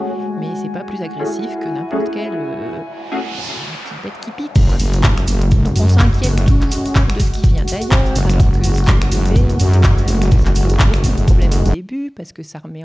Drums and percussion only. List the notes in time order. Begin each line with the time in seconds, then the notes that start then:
4.55 kick, crash, cabasa
4.69 cabasa
4.79 open hi-hat, cabasa
4.93 closed hi-hat, cabasa
5.03 kick, clap, cabasa
5.18 finger snap, closed hi-hat, cabasa
5.28 open hi-hat, cabasa
5.42 closed hi-hat, cabasa
5.51 kick, cabasa
5.66 closed hi-hat, cabasa
5.76 open hi-hat, cabasa
5.89 closed hi-hat, cabasa
5.99 kick, clap, cabasa
6.14 cabasa
6.24 open hi-hat, cabasa
6.38 finger snap, closed hi-hat, cabasa
6.48 kick, cabasa
6.61 clap, closed hi-hat, cabasa
6.71 open hi-hat, cabasa
6.86 closed hi-hat, cabasa
6.95 kick, clap, cabasa
7.10 finger snap, closed hi-hat, cabasa
7.20 kick, open hi-hat, cabasa
7.34 closed hi-hat, cabasa
7.44 kick, cabasa
7.58 closed hi-hat, cabasa
7.68 open hi-hat, cabasa
7.82 closed hi-hat, cabasa
7.91 kick, clap, cabasa
8.06 cabasa
8.15 open hi-hat, cabasa
8.30 finger snap, closed hi-hat, cabasa
8.40 kick, cabasa
8.54 cabasa
8.64 open hi-hat, cabasa
8.78 closed hi-hat, cabasa
8.87 kick, clap, cabasa
9.02 finger snap, closed hi-hat, cabasa
9.12 open hi-hat, cabasa
9.26 closed hi-hat, cabasa
9.36 kick, cabasa
9.50 closed hi-hat, cabasa
9.60 open hi-hat, cabasa
9.73 closed hi-hat, cabasa
9.84 kick, clap, cabasa
9.98 cabasa
10.08 open hi-hat, cabasa
10.22 finger snap, closed hi-hat, cabasa
10.31 kick, cabasa
10.46 clap, closed hi-hat, cabasa
10.55 open hi-hat, cabasa
10.69 closed hi-hat, cabasa
10.80 kick, clap, cabasa
10.94 finger snap, closed hi-hat, cabasa
11.04 kick, open hi-hat, cabasa
11.18 closed hi-hat, cabasa
11.28 kick, cabasa
11.42 closed hi-hat, cabasa
11.52 open hi-hat, cabasa
11.66 closed hi-hat, cabasa